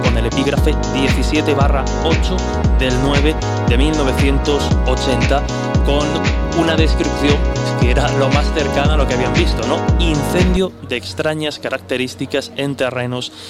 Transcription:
0.00 0.29 G#3 medium
0.00 0.29 C#4 medium
0.00 0.29 D#4 medium
0.00 0.29 F#4 medium
0.00 10.57 G#4 medium
0.00 0.29 B4 medium
0.00 0.57 C#5 medium
0.00 0.57 F#5 medium
0.05 kick loud
0.05 clap loud
0.05 closed hi-hat medium
0.31 0.44 D#2 loud
0.31 0.45 G#3 medium
0.31 0.45 C#4 medium
0.31 0.45 D#4 medium
0.31 0.45 F#4 medium
0.31 0.45 C#5 loud
0.31 open hi-hat loud
0.47 0.56 B1 medium
0.47 open hi-hat medium
0.57 0.94 G#1 loud
0.57 1.32 G#3 medium
0.57 1.32 B3 medium
0.57 1.32 D#4 medium
0.57 1.33 F#4 medium
0.57 1.33 A#4 loud
0.57 kick loud
0.57 closed hi-hat medium
0.73 closed hi-hat soft
0.83 open hi-hat loud
0.98 1.32 G#1 loud
0.98 closed hi-hat soft
1.09 kick loud
1.09 clap loud
1.09 closed hi-hat medium
1.24 closed hi-hat soft
1.34 1.57 G#2 medium
1.34 2.61 G#3 medium
1.34 2.62 B3 medium
1.34 2.62 D#4 medium
1.34 2.62 F#4 medium
1.34 2.62 A#4 medium
1.34 open hi-hat loud
1.44 10.57 C#5 medium
1.50 closed hi-hat soft
1.61 2.03 G#1 loud
1.61 kick loud
1.61 closed hi-hat medium
1.87 open hi-hat loud
2.02 2.22 D#2 medium
2.02 closed hi-hat soft
2.07 10.57 F#5 medium
2.12 kick loud
2.12 clap loud
2.12 closed hi-hat medium
2.28 2.48 B1 loud
2.38 open hi-hat loud
2.53 2.62 D#2 loud
2.53 closed hi-hat soft
2.64 3.01 G#1 medium
2.64 3.39 G#3 medium
2.64 3.39 B3 medium
2.64 3.39 D#4 medium
2.64 3.39 F#4 medium
2.64 3.40 A#4 medium
2.64 kick loud
2.64 closed hi-hat medium
2.79 closed hi-hat soft
2.90 open hi-hat loud
3.05 3.39 G#1 loud
3.05 closed hi-hat medium
3.16 kick loud
3.16 clap loud
3.16 closed hi-hat medium
3.31 closed hi-hat soft
3.41 3.64 G#2 medium
3.41 4.68 G#3 medium
3.41 4.68 B3 medium
3.41 4.69 D#4 medium
3.41 4.69 F#4 medium
3.41 4.69 A#4 loud
3.41 open hi-hat loud
3.57 closed hi-hat medium
3.68 4.10 G#1 loud
3.68 kick loud
3.68 closed hi-hat medium
3.93 open hi-hat loud
4.09 4.29 D#2 medium
4.09 closed hi-hat soft
4.19 kick loud
4.19 clap loud
4.19 closed hi-hat medium
4.35 4.55 B1 loud
4.45 open hi-hat loud
4.60 4.69 D#2 loud
4.60 closed hi-hat medium
4.70 5.08 B1 loud
4.70 5.46 G#3 medium
4.70 5.46 C#4 medium
4.70 5.46 D#4 medium
4.70 5.46 F#4 medium
4.70 5.46 B4 medium
4.70 kick loud
4.70 closed hi-hat medium
4.86 closed hi-hat soft
4.97 open hi-hat loud
5.12 5.46 B1 loud
5.12 closed hi-hat medium
5.22 kick loud
5.22 clap loud
5.22 closed hi-hat medium
5.38 closed hi-hat soft
5.48 5.71 B2 medium
5.48 6.75 G#3 medium
5.48 6.75 C#4 medium
5.48 6.75 D#4 medium
5.48 6.76 F#4 medium
5.48 6.76 B4 medium
5.48 open hi-hat loud
5.64 closed hi-hat medium
5.75 6.17 B1 loud
5.75 kick loud
5.75 closed hi-hat medium
6.00 open hi-hat loud
6.15 6.36 F#2 medium
6.15 closed hi-hat medium
6.26 kick loud
6.26 clap loud
6.26 closed hi-hat medium
6.41 6.62 D#2 loud
6.52 open hi-hat loud
6.67 6.76 F#2 loud
6.67 closed hi-hat medium
6.78 7.15 B1 medium
6.78 7.53 G#3 medium
6.78 7.53 C#4 medium
6.78 7.53 D#4 medium
6.78 7.53 F#4 medium
6.78 7.53 B4 medium
6.78 kick loud
6.78 closed hi-hat medium
6.93 closed hi-hat soft
7.04 open hi-hat loud
7.19 7.53 B1 loud
7.19 closed hi-hat medium
7.29 kick loud
7.29 clap loud
7.29 closed hi-hat medium
7.45 closed hi-hat soft
7.55 7.78 B2 medium
7.55 8.82 G#3 medium
7.55 8.82 C#4 medium
7.55 8.82 D#4 medium
7.55 8.83 F#4 medium
7.55 8.83 B4 medium
7.55 open hi-hat loud
7.71 closed hi-hat medium
7.82 kick loud
7.82 closed hi-hat medium
7.82 swell medium
7.97 8.30 B2 medium
7.97 closed hi-hat soft
8.07 clap soft
8.07 open hi-hat loud
8.22 closed hi-hat medium
8.33 kick loud
8.33 clap loud
8.33 closed hi-hat medium
8.48 closed hi-hat soft
8.59 8.72 D#2 loud
8.59 open hi-hat loud
8.74 8.83 B1 medium
8.74 closed hi-hat medium
8.84 9.22 G#1 loud
8.84 9.60 G#3 medium
8.84 9.60 B3 medium
8.84 9.60 D#4 medium
8.84 9.60 F#4 medium
8.84 9.60 A#4 loud
8.84 kick loud
8.84 closed hi-hat medium
9.00 closed hi-hat soft
9.11 open hi-hat loud
9.26 9.60 G#1 loud
9.26 closed hi-hat medium
9.36 kick loud
9.36 clap loud
9.36 closed hi-hat medium
9.52 closed hi-hat soft
9.62 9.85 G#2 medium
9.62 10.57 G#3 medium
9.62 10.57 B3 medium
9.62 10.57 D#4 medium
9.62 10.57 F#4 medium
9.62 10.57 A#4 medium
9.62 open hi-hat loud
9.78 closed hi-hat medium
9.88 10.31 G#1 loud
9.88 kick loud
9.88 closed hi-hat medium
10.14 open hi-hat loud
10.29 10.50 D#2 medium
10.29 closed hi-hat medium
10.40 kick loud
10.40 clap loud
10.40 closed hi-hat medium

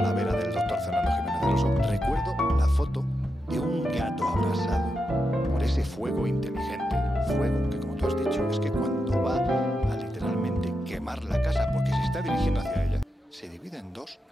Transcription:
0.00 0.29 G2 medium
0.00 0.22 A3 medium
0.00 0.22 A#3 medium
0.00 0.23 F4 medium
0.00 0.18 F5 medium
0.19 0.31 A4 medium
0.30 0.65 A2 medium
0.30 0.55 D5 medium
0.56 0.68 F5 medium
0.66 1.02 F2 medium
0.66 0.91 E5 medium
0.92 1.05 F5 medium
1.03 1.39 D2 loud
1.03 1.28 G5 medium
1.28 1.41 A5 medium
1.40 1.75 C2 medium
1.40 1.68 A#3 medium
1.40 1.68 C#4 medium
1.40 1.69 E4 medium
1.40 1.65 A#5 loud
1.65 1.78 C#5 medium
1.76 1.89 A1 loud
1.76 2.01 E5 medium
1.89 2.00 G1 medium
2.01 2.13 E1 medium
2.01 2.14 G5 medium
2.13 2.49 A#1 medium
2.13 2.38 A5 medium
2.38 2.50 A#3 soft
2.38 2.50 C#4 soft
2.38 2.50 E4 soft
2.38 2.47 C#6 loud
2.50 2.85 C#2 loud
2.86 3.22 C2 medium
3.24 3.59 D2 medium
3.48 4.30 D3 soft
3.48 4.31 E3 soft
3.48 4.31 B3 medium
3.60 3.96 E2 medium
3.60 3.85 B4 medium
3.85 3.98 D5 medium
3.97 4.33 F2 medium
3.97 4.21 G5 medium
4.22 4.34 B5 medium
4.34 4.70 G2 medium
4.34 4.91 F3 medium
4.34 4.92 A3 soft
4.34 4.92 A#3 medium
4.34 4.58 A#5 medium
4.59 4.71 A5 medium
4.71 4.93 D2 medium
4.71 4.94 G5 medium
4.95 5.08 F5 medium
4.95 muted upright bass stroke soft
5.08 5.43 C2 medium
5.08 5.65 E3 medium
5.08 5.65 A#3 soft
5.08 5.66 C#4 medium
5.08 5.31 E5 medium
5.33 5.40 C5 medium
5.45 5.79 C#2 loud
5.80 6.16 F2 medium
6.05 7.24 G3 soft
6.05 7.24 A3 soft
6.05 7.25 D4 soft
6.17 6.39 C2 medium
6.42 muted upright bass stroke soft
6.55 6.90 D2 medium
6.55 6.78 A5 medium
6.80 6.91 G5 medium
6.91 7.26 B1 loud
6.91 7.14 F5 medium
7.15 7.28 E5 medium
7.27 7.63 C2 medium
7.27 8.70 G#3 medium
7.27 8.02 C4 soft
7.27 8.24 D4 medium
7.27 7.63 D5 medium
7.65 8.00 D#2 medium
8.01 8.36 E2 medium
8.01 8.25 C4 medium
8.01 8.25 G4 medium
8.01 8.25 G#4 medium
8.01 8.25 C5 medium
8.26 8.38 D4 medium
8.26 8.38 G4 medium
8.26 8.38 G#4 medium
8.26 8.38 D5 medium
8.37 8.73 G#2 medium
8.37 8.95 E4 medium
8.37 8.73 G#4 medium
8.37 8.94 C5 medium
8.37 8.94 E5 medium
8.73 9.08 A2 medium
8.73 9.31 G3 soft
8.73 9.31 B3 soft
8.73 9.32 C4 medium
9.09 9.21 G2 medium
9.09 9.34 E4 medium
9.09 9.34 B4 medium
9.09 9.34 C5 medium
9.09 9.34 E5 medium
9.21 9.32 E2 medium
9.32 9.45 C2 medium
9.32 9.47 F4 medium
9.32 9.47 F5 medium
9.45 9.82 B2 medium
9.45 9.68 G3 soft
9.45 9.69 B3 soft
9.45 9.69 C4 medium
9.45 10.04 G4 medium
9.45 10.04 C5 medium
9.45 10.04 G5 medium
9.49 10.04 E5 medium
9.83 10.19 A2 loud
10.20 10.55 G2 medium
10.20 10.78 F3 soft
10.20 10.78 A3 soft
10.20 10.78 B3 medium
10.56 10.92 F2 medium
10.93 11.29 D2 medium
11.30 11.66 B1 loud
11.30 11.55 D5 medium
11.55 11.89 E5 medium
11.68 12.03 C2 medium
11.92 12.25 A5 medium
12.03 12.39 B1 medium
12.27 12.49 E3 soft
12.27 12.49 B3 soft
12.27 12.49 D4 medium
12.27 12.62 G5 medium
12.40 12.62 G1 medium
12.63 12.77 E5 medium
12.63 muted upright bass stroke soft
12.76 13.03 F#1 loud

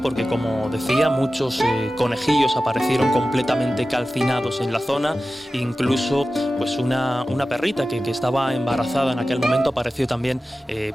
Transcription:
0.00 0.11 D2 medium
0.00 0.16 F#3 medium
0.00 0.14 C4 medium
0.00 0.15 F#4 medium
0.16 0.82 D2 medium
0.16 2.99 F#3 medium
0.16 0.62 C4 medium
0.16 2.04 F#4 medium
0.63 2.75 C4 medium
0.86 1.53 D2 medium
0.86 1.57 E5 medium
1.58 2.25 D2 medium
1.58 2.28 B4 loud
2.05 2.97 F#4 medium
2.27 2.95 D2 medium
2.27 2.75 A4 medium
2.76 2.97 C4 medium
2.76 3.01 F#4 medium
2.99 3.66 G2 medium
2.99 5.82 B3 medium
2.99 3.47 D4 medium
2.99 5.83 G4 medium
2.99 3.48 A4 medium
3.48 4.92 D4 medium
3.48 4.18 E4 medium
3.71 4.38 G2 medium
4.21 5.59 G4 loud
4.42 5.09 G2 medium
4.93 5.63 D4 medium
5.14 5.81 G2 medium
5.63 5.87 D4 medium
5.85 6.52 G2 medium
5.85 8.68 B3 medium
5.85 6.35 D4 medium
5.85 7.75 F4 medium
6.35 8.47 D4 medium
6.57 7.23 G2 medium
7.27 7.94 G2 medium
7.76 8.68 F4 medium
7.98 8.65 G2 medium
8.47 8.71 D4 medium
8.70 9.37 D2 medium
8.70 9.68 F#3 medium
8.70 9.19 C4 medium
8.70 9.68 F#4 medium
9.20 9.68 C4 medium
9.42 9.68 D2 medium
9.42 9.68 E5 loud

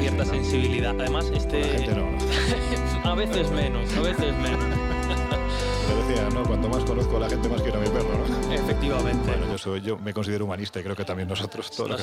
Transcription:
0.00 0.71 E2 medium
0.00 1.63 G3 medium
0.00 1.93 D4 medium
0.00 1.35 E4 medium
0.00 0.22 G4 medium
0.00 0.78 B4 medium
0.08 closed hi-hat soft
0.22 0.49 G4 medium
0.22 kick medium
0.22 closed hi-hat soft
0.50 closed hi-hat medium
0.64 closed hi-hat soft
0.78 1.05 B4 medium
0.78 kick loud
0.78 closed hi-hat soft
1.06 1.84 B1 medium
1.06 1.23 G4 medium
1.06 closed hi-hat medium
1.21 closed hi-hat soft
1.35 1.62 E4 medium
1.35 kick loud
1.35 closed hi-hat soft
1.63 closed hi-hat medium
1.78 closed hi-hat soft
1.91 2.98 C2 medium
1.91 2.49 G3 medium
1.91 2.08 E4 medium
1.91 kick loud
1.91 closed hi-hat soft
2.19 2.47 G4 medium
2.19 closed hi-hat medium
2.34 closed hi-hat soft
2.48 3.06 B3 medium
2.48 2.75 B4 medium
2.48 kick loud
2.48 closed hi-hat soft
2.76 closed hi-hat medium
2.91 closed hi-hat soft
3.04 3.34 A3 medium
3.04 3.31 C5 medium
3.04 kick loud
3.04 closed hi-hat soft
3.32 4.11 G1 medium
3.32 3.90 G3 medium
3.32 3.49 B4 medium
3.32 closed hi-hat medium
3.47 closed hi-hat soft
3.61 3.88 G4 medium
3.61 kick loud
3.61 closed hi-hat soft
3.88 4.16 A3 medium
3.88 closed hi-hat medium
4.04 closed hi-hat soft
4.16 5.24 C2 medium
4.16 5.89 B3 loud
4.16 4.34 E4 medium
4.16 kick loud
4.16 closed hi-hat soft
4.46 4.73 G4 medium
4.46 closed hi-hat medium
4.61 closed hi-hat soft
4.75 5.02 B4 medium
4.75 kick loud
4.75 closed hi-hat soft
5.03 closed hi-hat medium
5.17 closed hi-hat soft
5.31 6.38 G1 medium
5.31 5.58 C5 medium
5.31 kick loud
5.31 closed hi-hat soft
5.60 5.76 B4 medium
5.60 closed hi-hat medium
5.74 closed hi-hat soft
5.88 6.44 C4 medium
5.88 6.15 G4 medium
5.88 kick loud
5.88 closed hi-hat soft
6.16 closed hi-hat medium
6.31 closed hi-hat soft
6.45 7.51 A1 medium
6.45 9.53 C3 medium
6.45 9.53 G3 medium
6.45 9.53 A3 medium
6.45 6.61 E4 medium
6.45 6.54 E4 medium
6.45 9.53 E4 medium
6.45 9.53 G4 medium
6.45 kick loud
6.45 closed hi-hat soft
6.59 6.72 B3 loud
6.73 6.86 E4 medium
6.73 7.00 G4 medium
6.73 closed hi-hat medium
6.87 closed hi-hat soft
7.01 7.28 A4 medium
7.01 7.15 A4 medium
7.01 kick loud
7.01 closed hi-hat soft
7.16 7.21 E4 medium
7.29 7.39 E4 medium
7.29 closed hi-hat medium
7.44 7.57 B3 loud
7.44 closed hi-hat soft
7.57 7.71 E4 medium
7.57 7.85 C5 medium
7.57 kick medium
7.57 closed hi-hat soft
7.86 8.64 E1 medium
7.86 7.99 A4 medium
7.86 8.02 A4 medium
7.86 closed hi-hat medium
8.00 8.06 E4 medium
8.00 closed hi-hat soft
8.14 8.24 E4 medium
8.14 8.41 G4 medium
8.14 kick loud
8.14 closed hi-hat soft
8.28 8.42 B3 medium
8.42 8.56 E4 medium
8.42 closed hi-hat medium
8.57 closed hi-hat soft
8.70 9.53 A1 loud
8.70 8.87 E4 medium
8.70 8.84 A4 loud
8.70 kick loud
8.70 closed hi-hat soft
8.85 8.91 E4 medium
8.99 9.09 E4 medium
8.99 9.26 G4 medium
8.99 closed hi-hat medium
9.13 9.27 B3 loud
9.13 closed hi-hat soft
9.27 9.41 E4 medium
9.27 9.53 A4 medium
9.27 kick medium
9.27 closed hi-hat soft

